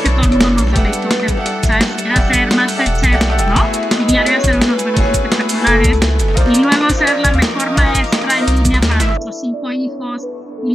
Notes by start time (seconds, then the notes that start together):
Already playing: E3 D4 E4 A4 C#6
0.00 B4 C#5
0.05 B1 C#5, closed hi-hat, ride, ride bell
0.23 F#1, kick, closed hi-hat, ride, ride bell, shaker
0.32 cross-stick, closed hi-hat
0.41 F#1, snare, closed hi-hat, ride, ride bell
0.58 B1, snare, closed hi-hat, ride, ride bell, shaker
0.67 snare
0.73 E1 G3 G4 A4 B4 D5 F#5, kick, closed hi-hat, ride, ride bell
0.77 E5 F#5
0.85 snare
0.93 closed hi-hat, ride, ride bell, shaker
1.02 ride
1.11 snare, closed hi-hat, ride, ride bell
1.20 cross-stick
1.28 kick, closed hi-hat, ride, ride bell, shaker
1.34 G4 A4 D5, snare
1.39 E5 F#5
1.46 E5, cross-stick, closed hi-hat, ride, ride bell
1.63 kick, snare, closed hi-hat, ride, ride bell, shaker
1.72 G1, closed hi-hat
1.81 snare, closed hi-hat, ride, ride bell
1.90 snare
1.98 closed hi-hat, ride, ride bell, shaker
2.13 E1 G4 A4 D5, kick, closed hi-hat, ride, ride bell
2.18 E5 F#5
2.25 snare
2.33 kick, closed hi-hat, ride, ride bell, shaker
2.51 snare, closed hi-hat, ride, ride bell
2.60 cross-stick, ride
2.68 open hi-hat, ride, ride bell, shaker
2.76 G4 A4 D5 E5 F#5
2.86 E1, closed hi-hat, ride, ride bell
2.95 shaker
3.04 B1, kick, closed hi-hat, ride, ride bell, shaker
3.11 G4 A4 D5 E5 F#5, cross-stick, closed hi-hat
3.21 B1, snare, closed hi-hat, ride, ride bell
3.29 G4 A4 D5 E5 F#5, cross-stick
3.37 E1 G4 A4 D5 E5 G5, snare, closed hi-hat, ride, ride bell, shaker
3.48 snare
3.53 F#1 A3 B3 E4 B4 G#5, kick, closed hi-hat, ride, ride bell
3.58 F#4 G#4
3.65 snare
3.74 closed hi-hat, ride, ride bell, shaker
3.83 ride
3.91 D#5, snare, closed hi-hat, ride, ride bell
4.00 cross-stick
4.09 kick, closed hi-hat, ride, ride bell, shaker
4.15 A3 B3 E4, snare
4.20 F#4 G#4
4.26 C#5, cross-stick, closed hi-hat, ride, ride bell
4.44 kick, snare, closed hi-hat, ride, ride bell, shaker
4.53 A1, closed hi-hat
4.61 B4, snare, closed hi-hat, ride, ride bell
4.70 snare
4.79 closed hi-hat, ride, ride bell, shaker
4.94 F#1 A3 B3 E4 C#5, kick, closed hi-hat, ride, ride bell
4.98 F#4 G#4
5.06 snare
5.14 kick, closed hi-hat, ride, ride bell, shaker
5.32 B4, snare, closed hi-hat, ride, ride bell
5.41 cross-stick, ride
5.49 open hi-hat, ride, ride bell, shaker
5.55 A3 B3 E4
5.60 F#4 G#5
5.67 F#1 A4, closed hi-hat, ride, ride bell
5.84 C#2, kick, closed hi-hat, ride, ride bell, shaker
5.93 cross-stick, closed hi-hat
6.02 C#2, snare, closed hi-hat, ride, ride bell
6.19 F#1, snare, closed hi-hat, ride, ride bell, shaker
6.28 snare
6.34 C2 F3 D#4 F4 A#4 C5 D6, kick, closed hi-hat, ride, ride bell
6.39 C5 D5
6.46 snare
6.54 closed hi-hat, ride, ride bell, shaker
6.63 ride
6.72 snare, closed hi-hat, ride, ride bell
6.81 cross-stick
6.89 kick, closed hi-hat, ride, ride bell, shaker
6.95 D#4 F4 A#4, snare
7.00 C5 D#5
7.07 D5, cross-stick, closed hi-hat, ride, ride bell
7.25 kick, snare, closed hi-hat, ride, ride bell, shaker
7.34 D#2 F5, closed hi-hat
7.42 D#5, snare, closed hi-hat, ride, ride bell
7.51 snare
7.60 closed hi-hat, ride, ride bell, shaker
7.74 C2 D#4 F4 A#4, kick, closed hi-hat, ride, ride bell
7.79 C5 D#5
7.86 snare
7.95 kick, closed hi-hat, ride, ride bell, shaker
8.04 closed hi-hat
8.12 snare, closed hi-hat, ride, ride bell
8.21 cross-stick, ride
8.30 open hi-hat, ride, ride bell, shaker
8.36 D#4 F4 A#4
8.41 C5 D#5
8.47 C2, closed hi-hat, ride, ride bell
8.56 shaker
8.65 kick, closed hi-hat, ride, ride bell, shaker
8.74 cross-stick, closed hi-hat
8.82 D#2, snare, closed hi-hat, ride, ride bell
8.91 cross-stick, closed hi-hat
9.00 G1 E5, snare, closed hi-hat, ride, ride bell, shaker
9.09 snare
9.14 B3 D4 E4 A4 C#6, downlifter
9.19 B4 E5
9.53 D5
9.88 C#5
10.23 B4
10.58 A4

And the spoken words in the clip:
que todo el mundo nos deleitó, que, o sea, era ser Masterchef, ¿no? Y diario hacer unos menús espectaculares y luego ser la mejor maestra en línea para nuestros cinco hijos y